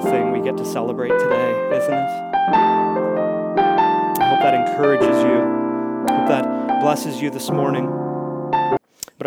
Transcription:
0.03 2.46 F2 soft
0.03 2.49 D#3 soft
0.03 2.52 A3 soft
0.03 2.53 G4 medium
0.03 0.31 F5 medium
1.10 1.28 B4 medium
1.31 1.71 C5 medium
1.71 1.90 D5 medium
1.92 2.33 F5 medium
2.33 2.52 G5 medium
2.47 4.98 F2 medium
2.47 3.54 D#3 medium
2.53 5.01 A3 medium
2.53 2.94 A5 loud
2.58 5.03 G4 medium
2.96 3.14 C5 medium
3.17 3.57 D#5 medium
3.55 5.00 D#3 soft
3.55 5.01 G3 soft
3.55 5.02 F4 medium
3.55 3.76 G5 medium
3.78 4.19 A5 medium
4.21 4.39 G5 medium
4.41 4.81 F5 medium
4.83 5.40 D5 medium
5.00 7.48 C3 medium
5.00 6.01 A#3 medium
5.00 6.04 D4 medium
5.00 7.49 E4 medium
6.03 7.47 A#3 soft
6.03 7.47 C4 soft
6.03 7.49 D4 soft
6.07 6.25 G5 medium
6.26 6.67 E5 medium
6.69 6.87 G5 medium
7.48 8.77 D2 medium
7.48 8.77 D3 soft
7.48 8.77 F3 medium
7.48 8.77 C4 medium
8.53 8.72 A5 medium
8.71 8.77 C3 soft
8.71 8.77 D4 soft
8.71 8.77 F4 soft
8.71 8.77 F5 medium

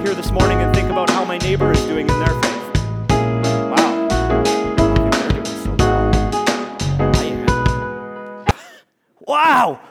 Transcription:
0.00 0.32 G#3 medium
0.00 0.32 A#3 medium
0.00 0.33 C#4 medium
0.00 0.33 E4 medium
0.00 0.33 G#4 loud
0.06 closed hi-hat medium
0.26 0.38 G1 medium
0.39 0.84 G#1 medium
0.39 1.49 G#3 medium
0.39 1.49 B3 medium
0.39 1.50 D#4 medium
0.39 0.89 F#4 medium
0.39 1.50 F#4 medium
0.39 1.50 G#4 loud
0.39 kick loud
0.39 closed hi-hat medium
0.74 kick loud
0.74 closed hi-hat medium
0.92 1.22 G#4 medium
1.07 snare loud
1.07 clap medium
1.07 closed hi-hat loud
1.40 1.70 F#1 medium
1.40 closed hi-hat medium
1.60 2.99 G#3 loud
1.60 2.99 B3 medium
1.60 2.99 D#4 medium
1.60 2.99 F#4 medium
1.60 2.99 G#4 loud
1.74 kick medium
1.74 closed hi-hat loud
1.95 muted upright bass stroke soft
2.09 2.37 B1 loud
2.09 2.58 B4 medium
2.09 kick medium
2.09 closed hi-hat medium
2.27 kick loud
2.27 closed hi-hat soft
2.43 snare loud
2.43 clap loud
2.43 closed hi-hat medium
2.75 3.04 A1 medium
2.75 kick medium
2.75 closed hi-hat medium
3.09 3.54 A#1 loud
3.09 3.41 G#3 medium
3.09 3.41 A#3 medium
3.09 3.41 C#4 medium
3.09 3.41 E4 medium
3.09 3.73 G#4 loud
3.09 3.41 G#4 loud
3.09 kick loud
3.09 closed hi-hat medium
3.42 4.22 G#3 medium
3.42 4.22 A#3 medium
3.42 4.22 C#4 medium
3.42 4.22 E4 medium
3.42 4.22 G#4 loud
3.42 closed hi-hat medium
3.76 4.07 E4 medium
3.76 snare loud
3.76 clap loud
3.76 closed hi-hat medium
4.10 4.39 A#1 medium
4.10 4.41 F#4 medium
4.10 closed hi-hat medium
4.29 4.74 G#3 medium
4.29 4.74 A#3 medium
4.29 4.75 C#4 medium
4.29 4.75 E4 medium
4.29 4.75 G#4 loud
4.45 4.75 G#4 medium
4.45 closed hi-hat loud
4.64 muted upright bass stroke soft
4.77 5.07 G#1 medium
4.77 5.72 G#3 medium
4.77 5.72 A#3 medium
4.77 5.72 C#4 medium
4.77 5.72 E4 loud
4.77 5.08 E4 medium
4.77 5.72 G#4 loud
4.77 kick medium
4.77 closed hi-hat medium
4.96 kick loud
5.12 snare loud
5.12 clap medium
5.12 closed hi-hat medium
5.30 kick medium
5.45 closed hi-hat medium
5.65 5.77 G1 medium
5.79 6.24 G#1 loud
5.79 6.89 G#3 medium
5.79 6.89 B3 medium
5.79 6.89 D#4 medium
5.79 6.29 F#4 medium
5.79 6.89 F#4 medium
5.79 6.89 G#4 loud
5.79 kick loud
5.79 closed hi-hat medium
6.13 kick loud
6.13 closed hi-hat medium
6.32 6.63 G#4 medium
6.32 closed hi-hat medium
6.46 snare loud
6.46 clap medium
6.46 closed hi-hat loud
6.79 7.09 F#1 medium
6.79 closed hi-hat medium
6.99 8.38 G#3 loud
6.99 8.38 B3 medium
6.99 8.38 D#4 medium
6.99 8.38 F#4 medium
6.99 8.39 G#4 loud
7.14 kick loud
7.14 closed hi-hat loud
7.34 muted upright bass stroke soft
7.47 7.76 B1 loud
7.47 7.97 B4 medium
7.47 kick medium
7.47 closed hi-hat medium
7.66 kick loud
7.66 closed hi-hat soft

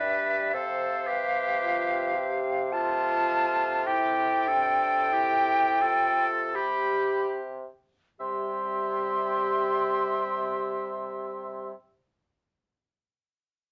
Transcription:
0.00 0.53 G2 medium
0.00 1.33 G4 medium
0.00 0.54 B4 medium
0.00 0.55 D5 medium
0.00 0.55 E5 loud
0.54 7.66 C3 loud
0.54 1.08 A4 medium
0.54 1.08 C5 medium
0.54 2.74 F5 loud
1.07 2.43 G4 loud
1.07 2.43 B4 medium
1.62 2.18 F4 loud
2.16 2.74 G4 loud
2.72 3.86 F4 loud
2.72 3.88 F4 loud
2.72 6.56 A4 loud
2.72 3.84 A5 loud
3.85 4.49 E4 loud
3.85 4.50 G4 loud
3.85 6.28 G5 loud
4.47 5.14 D4 loud
4.47 5.14 A4 loud
5.13 5.83 E4 loud
5.13 5.83 G4 loud
5.81 6.57 F4 loud
5.81 6.57 A4 loud
6.54 7.70 G4 medium
6.54 7.70 G4 loud
6.54 7.37 G4 medium
6.54 7.34 B5 loud
8.20 11.72 C3 loud
8.20 11.73 G3 medium
8.20 11.72 G4 medium
8.20 11.73 E5 medium
8.20 11.73 C6 loud

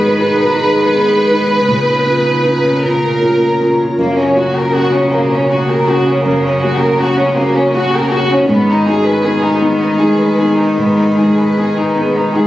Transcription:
0.00 1.65 G#2 medium
0.00 1.65 D#3 medium
0.00 0.14 B3 soft
0.00 1.68 B3 medium
0.00 1.68 D#4 medium
0.00 0.15 G#4 medium
0.00 1.68 B4 medium
0.00 2.78 B4 medium
0.19 0.52 D#4 soft
0.19 0.52 G#4 medium
0.56 0.89 D#4 soft
0.56 0.90 G#4 medium
0.94 1.27 B3 soft
0.94 1.27 G#4 medium
1.31 1.65 D#4 soft
1.31 1.65 G#4 soft
1.68 3.94 A#2 medium
1.68 3.73 C#3 medium
1.68 3.98 C#4 medium
1.68 3.98 F4 medium
1.68 3.98 A#5 medium
2.07 2.41 C#4 soft
2.07 2.41 F4 soft
2.46 2.79 C#4 soft
2.46 2.79 F4 soft
2.83 3.17 C#4 soft
2.83 3.18 F4 soft
2.83 3.78 A#4 medium
3.22 3.56 A#3 soft
3.22 3.56 F4 soft
3.60 3.94 C#4 soft
3.60 3.95 F4 soft
3.98 6.21 F#2 medium
3.98 8.45 C#3 medium
3.98 4.16 A#3 medium
3.98 8.45 C#4 medium
3.98 8.49 F#4 medium
3.98 8.45 A#4 medium
4.17 4.36 C#4 soft
4.36 4.70 A#3 soft
4.36 4.70 F#4 soft
4.36 4.56 F#4 soft
4.56 4.74 A#4 soft
4.74 5.08 C#4 soft
4.74 4.93 F#4 medium
4.74 5.09 F#4 soft
4.93 5.12 C#4 soft
5.12 5.31 A#3 medium
5.12 5.46 C#4 soft
5.12 5.46 F#4 soft
5.32 5.50 C#4 soft
5.50 5.84 A#3 soft
5.50 5.84 F#4 soft
5.50 5.69 F#4 soft
5.69 5.88 A#4 soft
5.87 6.21 C#4 soft
5.87 6.21 F#4 soft
5.87 6.07 F#4 medium
6.07 6.25 C#4 soft
6.25 8.45 F#2 soft
6.25 6.42 A#3 soft
6.44 6.62 C#4 soft
6.62 6.97 A#3 soft
6.62 6.81 F#4 medium
6.62 6.97 F#4 soft
6.79 6.99 A#4 medium
6.99 7.33 C#4 soft
6.99 7.18 F#4 medium
6.99 7.33 F#4 medium
7.17 7.36 C#4 medium
7.37 7.55 A#3 medium
7.37 7.71 C#4 medium
7.37 7.71 F#4 soft
7.55 7.74 C#4 medium
7.74 8.07 A#3 soft
7.74 8.08 F#4 medium
7.74 7.93 F#4 medium
7.93 8.12 A#4 medium
8.11 8.45 C#4 soft
8.11 8.45 F#4 medium
8.11 8.30 F#4 medium
8.31 8.49 C#4 medium
8.48 10.73 G#2 medium
8.48 12.47 D#3 medium
8.48 8.66 B3 medium
8.48 12.47 D#4 medium
8.48 12.47 G#4 medium
8.48 12.47 B4 medium
8.70 8.87 D#4 medium
8.86 9.20 G#3 soft
8.86 9.20 D#4 soft
8.86 9.06 G#4 medium
9.06 9.24 B4 medium
9.24 9.57 B3 soft
9.24 9.58 D#4 medium
9.24 9.42 G#4 medium
9.42 9.61 D#4 medium
9.61 9.80 B3 medium
9.61 9.96 B3 soft
9.61 9.96 D#4 soft
9.81 9.99 D#4 soft
9.99 10.34 G#3 soft
9.99 10.34 D#4 soft
9.99 10.19 G#4 soft
10.20 10.38 B4 soft
10.37 10.73 B3 soft
10.37 10.73 D#4 soft
10.37 10.57 G#4 soft
10.56 10.76 D#4 soft
10.77 12.47 G#2 soft
10.77 10.95 B3 soft
10.97 11.16 D#4 soft
11.17 11.52 G#3 soft
11.17 11.53 D#4 soft
11.17 11.36 G#4 soft
11.36 11.56 B4 soft
11.56 11.92 B3 soft
11.56 11.92 D#4 soft
11.56 11.76 G#4 soft
11.76 11.96 D#4 soft
11.95 12.15 B3 soft
11.95 12.32 B3 soft
11.95 12.32 D#4 soft
12.16 12.36 D#4 soft
12.35 12.47 G#3 soft
12.35 12.47 D#4 soft
12.35 12.47 G#4 soft

